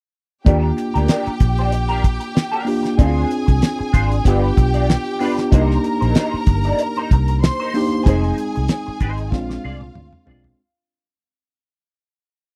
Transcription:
0.45 D#2 A#3 D4 F4 G4 A#4 G5, kick, closed hi-hat
0.77 muted clean electric guitar stroke, closed hi-hat
0.94 D2 D4 G4 A#4, closed hi-hat
1.08 D4 G4 A#4, snare, closed hi-hat
1.26 muted fingered electric bass stroke, closed hi-hat
1.40 A#1, muted clean electric guitar stroke, kick, closed hi-hat
1.58 D4 G4 C5, closed hi-hat
1.72 muted clean electric guitar stroke, closed hi-hat
1.89 D4 G4 A#4, closed hi-hat
2.03 muted clean electric guitar stroke, kick, closed hi-hat
2.20 muted clean electric guitar stroke, closed hi-hat
2.35 muted clean electric guitar stroke, snare, closed hi-hat
2.52 D4 G4 A#4
2.65 A#3 D4 F4 G4, muted clean electric guitar stroke, open hi-hat
2.83 muted clean electric guitar stroke, snare, closed hi-hat
2.98 D2 C4 D4 E4 F4 G#4 C5 G#5, kick, closed hi-hat
3.07 F4
3.31 closed hi-hat
3.46 C2, muted clean electric guitar stroke, kick, closed hi-hat
3.61 muted clean electric guitar stroke, snare, closed hi-hat
3.79 muted clean electric guitar stroke, muted fingered electric bass stroke
3.93 G#1 D4 F4 C5, kick, closed hi-hat
4.11 muted clean electric guitar stroke, closed hi-hat
4.25 G1 B3 D4 F4 G4 B4 G5, kick, closed hi-hat
4.57 B1, muted clean electric guitar stroke, kick, closed hi-hat
4.74 D4 F4 D5, closed hi-hat
4.89 muted clean electric guitar stroke, snare, closed hi-hat
5.19 B3 D4 F4 B4, open hi-hat
5.24 G4
5.37 muted clean electric guitar stroke, snare, closed hi-hat
5.51 C2 A#3 D4 D#4 F#4 A#4 C5 A#5, kick, closed hi-hat
5.61 G4
5.71 snare
5.84 muted clean electric guitar stroke, closed hi-hat
6.01 A#1 D#4 A#4 C5, closed hi-hat
6.15 D#4 A#4 C5, snare, closed hi-hat
6.34 muted fingered electric bass stroke
6.47 G1, muted clean electric guitar stroke, kick, closed hi-hat
6.64 D#4 A#4 D5, closed hi-hat
6.79 muted clean electric guitar stroke, closed hi-hat
6.96 D#4 A#4 C5, closed hi-hat
7.11 C2, muted clean electric guitar stroke, kick, closed hi-hat
7.28 muted clean electric guitar stroke, closed hi-hat
7.42 C5 C6, muted clean electric guitar stroke, snare, closed hi-hat
7.60 D#4 A#4 C5
7.74 A#3 D4 D#4 G4, muted clean electric guitar stroke, open hi-hat
7.92 muted clean electric guitar stroke, closed hi-hat
8.05 F1 G#3 C4 D#4 G#4 C5 G#5, kick, closed hi-hat
8.24 closed hi-hat
8.38 closed hi-hat
8.55 C2, muted clean electric guitar stroke, closed hi-hat
8.68 muted clean electric guitar stroke, snare, closed hi-hat
8.87 muted clean electric guitar stroke, muted fingered electric bass stroke
9.00 G#1 D#4 G#4 C5, kick, closed hi-hat
9.18 muted clean electric guitar stroke, closed hi-hat
9.31 A#1 G#3 C4 D4 F4 F5, muted clean electric guitar stroke, kick, snare
9.50 muted clean electric guitar stroke, snare
9.64 C2 F4 G#4 D5
9.81 muted clean electric guitar stroke, high tom
9.95 D2, muted clean electric guitar stroke, mid tom
10.13 mid tom
10.26 B1 G#3 C4 D4 F4 G#4 D5, floor tom
10.44 muted clean electric guitar stroke, floor tom

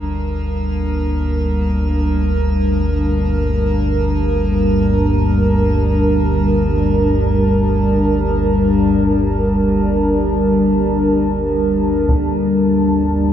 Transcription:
Already playing: G1 D2 G3 A#3 D4 A#4 A5
12.09 G1 D2, taiko

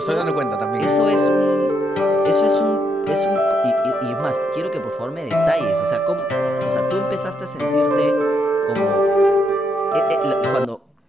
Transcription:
Already playing: E3 C5 D5 E5
0.03 G4
0.11 A4
0.19 G4
0.82 D3 D5
1.03 D5
1.13 C5
1.69 A4
1.96 G3 G4
2.25 D4
2.54 E5
3.07 G3 G5
3.35 E5
3.77 E5
3.92 D5
4.19 C5
4.27 C5
4.34 C5
4.41 C5
4.48 C5
4.56 C5
4.63 C5
4.70 C5
4.79 C5
4.87 C5
5.31 E3 E5
5.53 E5
5.59 D5
6.18 D5
6.30 C3 C5
6.40 C5
6.48 C5
6.57 G3 C5
6.66 C5
6.72 C5
6.79 C5
6.87 C4 C5
6.94 C5
7.01 C5
7.59 D3 D5
7.90 C5
8.18 A4
8.63 A4
8.75 G3 G4
8.84 A4
8.88 G4
8.98 G4
9.06 G4
9.13 G4
9.21 G4
9.28 G4
9.36 G4
9.48 D5
9.91 E5
9.99 E5
10.06 E5
10.13 E5
10.19 D5 E5
10.27 E5
10.35 E5
10.40 C3 D5
10.46 C5

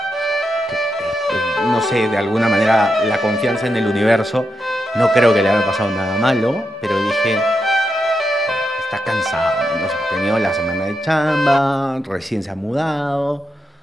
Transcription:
0.14 D5
0.42 E5
0.72 D5
0.94 E5
0.99 D5
1.29 C5
1.57 A4
1.83 G4
2.37 D5
2.66 E5
2.93 D5
3.48 G4
3.55 E4
3.63 G4
4.61 C5
4.90 E5
5.19 D5
5.46 C5
5.76 D5
6.85 C5
7.10 D5
7.36 E5
7.65 G5
7.91 E5
8.20 D5
8.48 C5
9.06 C5
9.26 G5
9.33 E5
9.61 D5
9.82 D5
9.89 C5
10.17 D5
11.27 C5
11.54 E5

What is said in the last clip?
o sea, que, eh, no sé, de alguna manera la confianza en el universo, no creo que le haya pasado nada malo, pero dije, "Puta, está cansado, man". o sea, ha tenido la semana de chamba, recién se ha mudado.